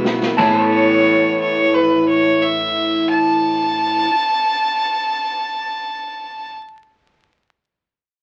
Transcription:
Already playing: B1 B2 E4 G#4 B4
0.04 B3 E4, snare
0.22 snare
0.37 A1 A2 E3 B3 C#4 E4 G#4 B4 A5, kick, splash
0.56 A4
0.61 C#5
0.72 C#5
1.40 C#5
1.74 B4
2.08 C#5
2.42 E5
3.10 A5

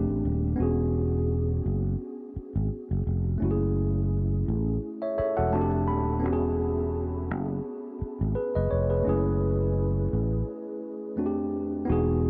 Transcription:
Already playing: A3 C4 D4 G4
0.09 A1
0.25 D#1
0.56 E1 B3 C#4
0.60 F#4 G#4
1.66 F#1
2.36 muted fretless electric bass stroke
2.56 G#1
2.91 F#1
3.07 F1
3.38 A3 C#4
3.42 F#1 E4 F#4
3.51 G#4
4.48 A1
5.02 C#5 E5
5.18 A4 C#5 E5, muted fretless electric bass stroke
5.37 E1 F#4 A4 F#5
5.51 F1 A3 C4 D4 F#4 A5
5.61 G4
5.88 D#1 B5
6.20 B3 C#4
6.24 E1 F#4 G4
6.33 G#4
7.31 F#1
8.02 muted fretless electric bass stroke
8.21 G#1
8.35 G#4 B4
8.55 F#1 B4 D#5
8.71 F1 C#5
8.90 G#4 B4
9.02 A3 C#4
9.07 F#1 E4 G#4
10.13 A1
11.16 F2 A3 C4 D4 F#4
11.26 G4
11.85 B3 D#4
11.90 E1 F#4 G#4

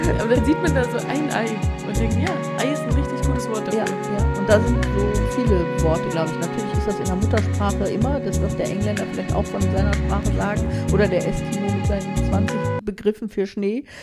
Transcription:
Already playing: C#3 D#3 F#3 A#3 D#4 F#4 A#4 C#5
0.03 A#1, shaker
0.19 shaker
0.33 D#2 D#3 A#3 F#4 G#4 A#4, kick, shaker
0.38 C#5
0.67 D#2, shaker
0.83 shaker
0.99 F#4, shaker
1.15 shaker
1.31 shaker
1.47 shaker
1.63 kick, shaker
1.79 shaker
1.94 A#1 D#3 A#3 F#4 C#5, shaker
2.11 F#2, shaker
2.27 C#5, finger snap, shaker
2.43 shaker
2.59 D#5, shaker
2.75 shaker
2.89 C#2 C#3 G#3 B3 F#4 B4, kick, shaker
2.93 C#5
3.23 C#2 B4, shaker
3.39 shaker
3.55 G#4, shaker
3.71 shaker
3.87 finger snap, shaker
4.03 shaker
4.19 C#2 A#4, kick, shaker
4.35 shaker
4.50 F#2 C#3 B3 F#4 C#5, shaker
4.67 B1, shaker
4.76 C#5
4.83 B4, finger snap, shaker
4.99 shaker
5.14 G#1, shaker
5.31 shaker
5.44 C#2 C#3 B3 F#4 B4, kick, shaker
5.49 C#5
5.78 C#2, shaker
5.95 shaker
6.11 A#4, shaker
6.27 shaker
6.43 G#4, shaker
6.58 shaker
6.74 kick, shaker
6.90 shaker
7.06 kick, shaker
7.22 F#2, shaker
7.37 finger snap, shaker
7.54 shaker
7.68 C#2 C#3 B3 F#4 C#5, shaker
7.86 shaker
7.99 D#2 A#2 D#3 F#3 A#3 C#4 F#4, kick, shaker
8.03 C#5
8.33 D#2, high conga, shaker
8.49 low conga, shaker
8.65 shaker
8.81 mid tom, low conga, shaker
8.97 finger snap, shaker
9.13 shaker
9.29 D#2, kick, shaker
9.45 shaker
9.59 F#2 D#3 A#3 F#4 C#5, shaker
9.77 C#2, mid tom, shaker
9.93 finger snap, shaker
10.09 shaker
10.25 A#1, shaker
10.40 high conga, shaker
10.54 D#2 D#3 A#3 F#4 G#4, kick, shaker
10.59 C#5
10.73 mid tom
10.88 D#2, high conga, shaker
11.04 low conga, shaker
11.21 shaker
11.36 low conga, shaker
11.53 shaker
11.68 mid tom, shaker
11.85 kick, shaker
12.01 shaker
12.15 A#1 D#3 A#3 F#4 C#5, shaker
12.32 F#2, shaker
12.48 B4, finger snap, shaker
12.64 mid tom, shaker

